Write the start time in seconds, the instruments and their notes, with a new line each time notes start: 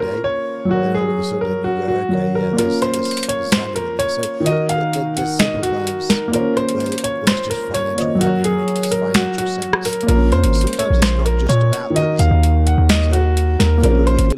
Already playing: felt piano A#3 C#4 F4 A#4
0.00 grand piano A#4
0.24 grand piano C#5
0.65 felt piano F#3 F#4
0.71 grand piano F#4, felt piano A#4
0.77 felt piano C#5
0.94 grand piano G#4
1.41 grand piano A#4
1.64 grand piano F#4
1.88 grand piano F#4
2.09 felt piano F#3 F#4 A#4
2.15 felt piano C#5
2.35 grand piano A#4
2.53 felt piano A#3 F4
2.58 grand piano A#4, felt piano A#4, closed hi-hat
2.64 felt piano C#4
2.82 grand piano C5, closed hi-hat
2.94 closed hi-hat
3.05 closed hi-hat
3.11 closed hi-hat
3.17 closed hi-hat
3.23 closed hi-hat
3.29 grand piano C#5, closed hi-hat
3.52 grand piano C5, finger snap, snare, closed hi-hat
3.75 grand piano A#4, closed hi-hat
3.99 grand piano C#5, closed hi-hat
4.23 closed hi-hat
4.40 felt piano D#3 D#4
4.46 felt piano F#4, grand piano D#5, closed hi-hat
4.52 felt piano A#4
4.69 grand piano F5, closed hi-hat
4.93 closed hi-hat
5.16 grand piano F#5, closed hi-hat
5.39 grand piano D#5, finger snap, snare, closed hi-hat
5.63 grand piano F#4, closed hi-hat
5.87 closed hi-hat
6.10 grand piano A#4, snare, closed hi-hat
6.28 felt piano A#3 F4
6.33 grand piano A#4, felt piano C5, closed hi-hat
6.39 felt piano C#4
6.57 grand piano C5, closed hi-hat
6.69 closed hi-hat
6.80 closed hi-hat
6.86 closed hi-hat
6.92 closed hi-hat
6.98 closed hi-hat
7.04 grand piano C#5, closed hi-hat
7.27 grand piano C5, finger snap, snare, closed hi-hat
7.50 grand piano A#4, closed hi-hat
7.74 grand piano C#5, closed hi-hat
7.95 felt piano A#3 F4 C5, closed hi-hat
8.00 felt piano D#5
8.15 felt piano F#3 F#4
8.21 grand piano F#4, felt piano A#4, closed hi-hat
8.27 felt piano C#5
8.44 grand piano G#4, closed hi-hat
8.68 closed hi-hat
8.76 closed hi-hat
8.83 closed hi-hat
8.91 grand piano A#4, closed hi-hat
9.14 grand piano F#4, finger snap, snare, closed hi-hat
9.38 grand piano F#4, closed hi-hat
9.62 closed hi-hat
9.73 cross-stick
9.85 grand piano A#4, closed hi-hat, open hi-hat
9.93 closed hi-hat
10.01 felt piano A#3, closed hi-hat
10.07 808-style bass A#1, felt piano F4 A#4, grand piano A#4, closed hi-hat
10.14 felt piano C#4
10.32 808-style bass F2, grand piano C5, closed hi-hat
10.44 808-style bass G#1, closed hi-hat
10.55 closed hi-hat
10.61 closed hi-hat
10.67 closed hi-hat
10.73 closed hi-hat
10.79 grand piano C#5, closed hi-hat
10.90 808-style bass A#1
11.02 grand piano C5, finger snap, snare, closed hi-hat
11.26 grand piano A#4, closed hi-hat
11.49 808-style bass A#2, grand piano C#5, closed hi-hat
11.73 closed hi-hat
11.90 felt piano D#3 D#4
11.96 felt piano F#4, grand piano D#5, closed hi-hat
12.02 felt piano A#4
12.19 808-style bass D#2, grand piano F5, closed hi-hat
12.31 808-style bass D#2
12.43 closed hi-hat
12.67 grand piano F#5, closed hi-hat
12.78 808-style bass D#2
12.89 grand piano D#5, finger snap, snare, closed hi-hat
13.13 grand piano F#4, closed hi-hat
13.37 closed hi-hat
13.59 808-style bass D#2, grand piano A#4, snare, closed hi-hat
13.78 felt piano A#3 F4
13.83 808-style bass A#1, grand piano A#4, felt piano C5, closed hi-hat
13.89 felt piano C#4
14.07 grand piano C5, closed hi-hat
14.19 808-style bass G#1, closed hi-hat